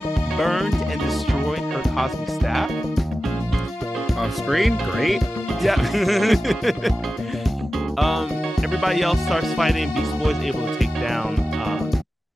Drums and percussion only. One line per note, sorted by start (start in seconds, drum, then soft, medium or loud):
0.04 closed hi-hat medium
0.16 kick loud
0.16 closed hi-hat medium
0.16 tambourine medium
0.31 closed hi-hat soft
0.44 closed hi-hat medium
0.44 tambourine soft
0.44 muted conga soft
0.44 high conga medium
0.59 closed hi-hat soft
0.59 tambourine soft
0.59 high conga medium
0.72 kick loud
0.72 snare loud
0.72 tambourine medium
0.87 tambourine soft
0.87 high conga medium
1.00 closed hi-hat medium
1.00 tambourine medium
1.00 muted conga soft
1.00 low conga medium
1.16 closed hi-hat medium
1.28 kick loud
1.28 closed hi-hat medium
1.28 muted conga soft
1.28 low conga medium
1.44 snare soft
1.44 tambourine medium
1.56 closed hi-hat medium
1.56 tambourine medium
1.56 muted conga soft
1.72 closed hi-hat soft
1.84 kick loud
1.84 snare loud
1.84 tambourine loud
2.00 closed hi-hat soft
2.13 open hi-hat medium
2.13 tambourine medium
2.13 muted conga soft
2.13 low conga medium
2.29 closed hi-hat medium
2.40 kick loud
2.40 closed hi-hat medium
2.40 tambourine soft
2.56 tambourine soft
2.69 closed hi-hat medium
2.69 tambourine medium
2.69 muted conga soft
2.69 high conga medium
2.83 closed hi-hat soft
2.83 tambourine soft
2.83 high conga medium
2.96 kick loud
2.96 snare loud
2.96 tambourine medium
3.11 closed hi-hat soft
3.11 tambourine soft
3.11 high conga loud
3.24 closed hi-hat medium
3.24 tambourine medium
3.24 low conga medium
3.40 closed hi-hat medium
3.51 kick loud
3.51 closed hi-hat medium
3.51 muted conga soft
3.51 low conga medium
3.68 tambourine medium
3.81 closed hi-hat medium
3.81 tambourine medium
3.96 closed hi-hat soft
4.09 kick loud
4.09 snare loud
4.09 tambourine loud
4.23 closed hi-hat soft
4.36 open hi-hat medium
4.36 tambourine medium
4.36 muted conga soft
4.36 low conga medium
4.53 closed hi-hat soft
4.64 kick loud
4.64 closed hi-hat medium
4.64 tambourine medium
4.64 muted conga soft
4.80 closed hi-hat soft
4.80 tambourine soft
4.92 closed hi-hat medium
4.92 tambourine medium
4.92 muted conga soft
4.92 high conga medium
5.08 closed hi-hat soft
5.08 tambourine soft
5.08 high conga medium
5.21 kick loud
5.21 snare loud
5.21 tambourine medium
5.21 muted conga soft
5.36 tambourine soft
5.36 high conga loud
5.49 closed hi-hat medium
5.49 tambourine medium
5.49 muted conga soft
5.49 low conga medium
5.64 closed hi-hat medium
5.64 tambourine soft
5.76 kick loud
5.76 closed hi-hat medium
5.76 muted conga soft
5.76 low conga medium
5.93 snare soft
5.93 closed hi-hat soft
5.93 tambourine soft
6.05 closed hi-hat medium
6.05 tambourine medium
6.05 muted conga soft
6.20 closed hi-hat soft
6.20 high conga medium
6.33 kick loud
6.33 snare loud
6.33 tambourine loud
6.61 closed hi-hat medium
6.61 tambourine medium
6.61 low conga medium
6.77 closed hi-hat soft
6.89 kick loud
6.89 closed hi-hat medium
6.89 tambourine medium
6.89 muted conga soft
7.05 tambourine soft
7.17 closed hi-hat medium
7.17 tambourine medium
7.17 muted conga soft
7.17 high conga medium
7.32 closed hi-hat soft
7.32 tambourine soft
7.32 high conga medium
7.45 kick loud
7.45 snare loud
7.45 tambourine medium
7.45 muted conga soft
7.61 high conga medium
7.73 closed hi-hat medium
7.73 tambourine medium
7.73 muted conga soft
7.73 low conga medium
7.88 closed hi-hat medium
7.88 tambourine soft
8.01 kick loud
8.01 closed hi-hat medium
8.01 low conga medium
8.16 closed hi-hat soft
8.16 tambourine medium
8.29 closed hi-hat medium
8.29 tambourine medium
8.29 muted conga soft
8.45 closed hi-hat soft
8.58 kick loud
8.58 snare loud
8.58 tambourine loud
8.86 open hi-hat medium
8.86 tambourine medium
8.86 muted conga soft
8.86 low conga medium
9.01 closed hi-hat medium
9.13 kick loud
9.13 closed hi-hat medium
9.13 tambourine medium
9.13 muted conga soft
9.41 closed hi-hat medium
9.41 tambourine soft
9.41 muted conga soft
9.41 high conga medium
9.55 closed hi-hat soft
9.55 tambourine soft
9.55 high conga medium
9.69 kick loud
9.69 snare loud
9.69 tambourine medium
9.84 tambourine soft
9.84 high conga medium
9.97 closed hi-hat medium
9.97 tambourine medium
9.97 low conga medium
10.12 closed hi-hat medium
10.12 tambourine soft
10.24 kick loud
10.24 closed hi-hat medium
10.24 muted conga soft
10.24 low conga medium
10.40 tambourine medium
10.52 closed hi-hat medium
10.52 tambourine medium
10.52 muted conga soft
10.68 closed hi-hat soft
10.81 kick loud
10.81 snare loud
10.81 tambourine loud
11.09 open hi-hat medium
11.09 tambourine medium
11.09 muted conga soft
11.09 low conga medium
11.25 closed hi-hat medium
11.36 kick loud
11.36 closed hi-hat medium
11.36 tambourine soft
11.36 muted conga soft
11.51 closed hi-hat soft
11.51 tambourine soft
11.64 closed hi-hat medium
11.64 tambourine soft
11.64 muted conga soft
11.64 high conga medium
11.79 closed hi-hat soft
11.79 tambourine soft
11.79 high conga medium
11.92 kick loud
11.92 snare loud
11.92 tambourine medium